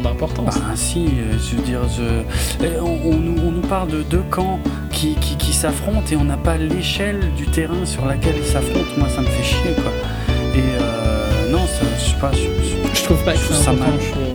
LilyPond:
<<
  \new Staff \with { instrumentName = "Lead electric guitar" } { \time 4/4 \key b \minor \tempo 4 = 117 r1 | r1 | r1 | r1 |
a'4 d''4 cis''8 b'4 r8 | d''4 d''4 b'8 d''4 r8 | a'4 cis''4 b'8 a'4 r8 | }
  \new Staff \with { instrumentName = "Reed electric piano" } { \time 4/4 \key b \minor r1 | r1 | r1 | r1 |
<b d' fis' a'>1 | <b d' fis' a'>1 | <cis' e' fis' a'>1 | }
  \new Staff \with { instrumentName = "Clean electric guitar" } { \time 4/4 \key b \minor b,8 a8 fis'8 d'8 fis8 fis'8 a8 d'8 | b,8 a8 fis'8 d'8 fis8 fis'8 a8 d8 | d8 a8 fis'8 d'8 e8 fis'8 a8 d'8 | d8 a8 fis'8 d'8 e8 fis'8 a8 d'8 |
b,8 a8 d'8 a8 d'8 fis'8 a8 fis'8 | b,8 a8 d'8 a8 d'8 fis'8 a8 fis'8 | fis,8 a8 cis'8 a8 cis'8 fis'8 a8 e'16 fis'16 | }
  \new Staff \with { instrumentName = "Fingered electric bass" } { \clef bass \time 4/4 \key b \minor b,,8 b,,8 b,,8 b,,8 b,,8 b,,8 b,,8 a,,8 | b,,8 b,,8 b,,8 b,,8 b,,8 b,,8 b,,8 d,8~ | d,8 d,8 d,8 d,8 d,8 d,8 d,8 cis,8 | d,8 d,8 d,8 d,8 d,8 d,8 d,8 a,,8 |
b,,8 r16 b,,8 r16 b,,8 b,,8 b,,8 b,,8 a,,8 | b,,8 r16 b,,8 r16 b,,8 b,,8 b,,8 b,,8 e,,8 | fis,,8 r16 fis,,8 r16 fis,,8 fis,,8 fis,,8 fis,,8 e,,8 | }
  \new DrumStaff \with { instrumentName = "Drums" } \drummode { \time 4/4 <hh bd>8 hh8 <hh sn>8 hh8 <hh bd>8 <hh bd>8 <hh sn>8 <hho bd>8 | <hh bd>8 <hh bd>8 <hh sn>8 hh8 <hh bd>8 <hh bd>8 <hh sn>8 hho8 | <hh bd>8 hh8 <hh sn>8 hh8 <hh bd>8 <hh bd>8 <hh sn>8 <hho bd>8 | <hh bd>8 <hh bd>8 <hh sn>8 hh8 <hh bd>8 <hh bd>8 sn8 toml16 tomfh16 |
<cymc bd>8 <bd cymr>8 <cymr sn>8 <bd cymr>8 <bd cymr>8 <bd cymr>8 <cymr sn>8 <hho cymr>8 | <hhp bd cymr>8 <bd cymr>8 <cymr sn>8 <bd cymr>8 <bd cymr>8 <bd cymr>8 <cymr sn>8 <hho bd cymr>8 | <hhp bd cymr>8 <bd cymr>8 <cymr sn>8 <bd cymr>8 <bd cymr>8 <bd cymr>8 <cymr sn>8 <hho cymr>8 | }
>>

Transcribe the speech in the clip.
d'importance. Bah, si, euh, je veux dire, je... on, nous, on nous parle de deux camps qui, qui, qui s'affrontent et on n'a pas l'échelle du terrain sur laquelle ils s'affrontent. Moi, ça me fait chier, quoi. Et euh, non, ça, je sais pas. Je, je trouve pas que c'est important,